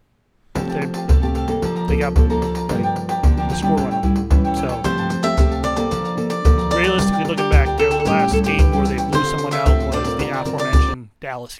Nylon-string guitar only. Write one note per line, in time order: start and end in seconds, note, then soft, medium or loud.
0.55 1.06 F3 medium
0.55 1.04 A3 medium
0.55 1.05 C4 medium
0.55 1.05 G4 medium
1.08 1.59 C3 medium
1.08 1.16 A3 soft
1.08 1.17 C4 medium
1.08 1.17 G4 medium
1.22 1.45 A3 medium
1.22 1.45 C4 medium
1.22 1.45 G4 medium
1.48 1.84 A#3 medium
1.48 1.85 D4 medium
1.48 1.85 A4 medium
1.62 2.13 F3 medium
1.88 2.11 A#3 soft
1.88 2.12 D4 medium
1.88 2.12 A4 medium
2.16 2.67 F3 medium
2.16 2.24 A#3 medium
2.16 2.25 D4 medium
2.16 2.25 A4 medium
2.29 2.66 A#3 medium
2.29 2.66 D4 medium
2.29 2.66 A4 medium
2.70 3.21 G2 medium
2.70 3.19 F3 soft
2.70 3.19 A#3 medium
2.70 3.20 D4 medium
3.23 3.74 D3 medium
3.23 3.32 F3 medium
3.23 3.33 A#3 medium
3.23 3.33 D4 medium
3.37 3.60 F3 medium
3.37 3.60 A#3 medium
3.37 3.60 D4 medium
3.62 3.99 G3 medium
3.62 3.99 C#4 medium
3.62 3.99 E4 medium
3.76 4.28 A2 medium
4.03 4.19 G3 medium
4.03 4.20 C#4 medium
4.03 4.20 E4 medium
4.30 4.82 E3 medium
4.30 4.65 G3 medium
4.30 4.65 C#4 soft
4.30 4.66 E4 medium
4.84 5.35 F3 medium
4.84 5.21 A3 medium
4.84 5.21 C4 soft
4.84 5.21 G4 medium
5.23 5.33 A3 medium
5.23 5.33 C4 medium
5.23 5.33 G4 medium
5.38 5.89 C3 medium
5.38 5.74 A3 medium
5.38 5.74 C4 medium
5.38 5.74 G4 medium
5.77 6.13 A#3 medium
5.77 6.14 D4 medium
5.77 6.14 A4 medium
5.91 6.42 F3 medium
6.17 6.40 A#3 medium
6.17 6.40 D4 soft
6.17 6.40 A4 medium
6.44 6.96 F3 medium
6.44 6.94 A#3 medium
6.44 6.94 D4 soft
6.44 6.94 A4 medium
6.97 7.49 G3 medium
6.97 7.21 D4 soft
6.97 7.21 F4 medium
6.97 7.21 A#4 medium
7.24 7.60 D4 medium
7.24 7.61 F4 medium
7.24 7.61 A#4 medium
7.51 8.03 D3 medium
7.65 8.01 D4 medium
7.65 8.01 F4 medium
7.65 8.02 A#4 medium
8.05 8.56 A2 medium
8.05 8.28 G3 medium
8.05 8.28 C#4 medium
8.05 8.28 E4 medium
8.31 8.57 G3 medium
8.31 8.57 C#4 medium
8.31 8.57 E4 medium
8.59 9.10 E3 medium
8.73 9.08 G3 medium
8.73 9.09 C#4 medium
8.73 9.09 E4 medium
9.12 9.63 D3 medium
9.12 9.47 C4 medium
9.12 9.47 F4 medium
9.12 9.47 A4 medium
9.66 10.17 A2 medium
9.66 9.89 C4 medium
9.66 9.89 F4 medium
9.66 9.89 A4 medium
9.92 10.00 C4 medium
9.92 10.01 F4 medium
9.92 10.01 A4 medium
10.05 10.42 C4 medium
10.05 10.42 F4 medium
10.05 10.42 A#4 medium
10.19 10.70 D3 medium
10.46 10.68 C4 medium
10.46 10.69 F4 medium
10.46 10.69 A#4 medium
10.73 10.94 D3 medium
10.73 10.89 C4 medium
10.73 10.89 F4 medium
10.73 10.89 A#4 medium